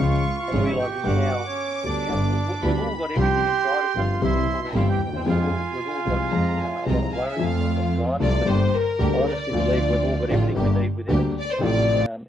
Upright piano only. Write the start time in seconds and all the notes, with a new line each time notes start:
0.00 C#2 C#3 F3 G#3 C#4 G#4
0.53 G#1 G#2 F3 G#3 C#4 G#4
1.04 G1 G2 D3 G3 B3 G4
1.83 D2 D3 G3 B3 G4
2.09 G1 G2 D3 G3 B3 G4
2.63 D2 D3 G3 B3 G4
3.16 C2 C3 F3 G3 C4 G4
3.95 G1 G2 F3 G3 C4 G4
4.21 C2 C3 E3 G3 C4 G4
4.74 G1 G2 E3 G3 C4 G4
5.07 D2
5.13 D#2
5.19 E2
5.26 F2 F3 G#3 C4 G#4
6.05 C2 C3 F3 G#3 C4 G#4
6.31 F2 F3 G#3 C4 G#4
6.86 C2 C3 F3 G#3 C4 G#4
7.38 F2 F3 A3 C4 A4
8.20 C2 C3 F3 A3 C4 A4
8.45 G1 G2 D3 G3 A#3 G4
8.99 D2 D3 G3 A#3 G4
9.50 D2 D3 F3 A3
9.54 F4
10.30 A1 A2 D3 F3 A3 F4
10.55 G1 G2 D3 G3 A#3 G4
11.07 D2 D3 G3 A#3 G4
11.58 A1 A2 C3 F3 A3
11.63 F4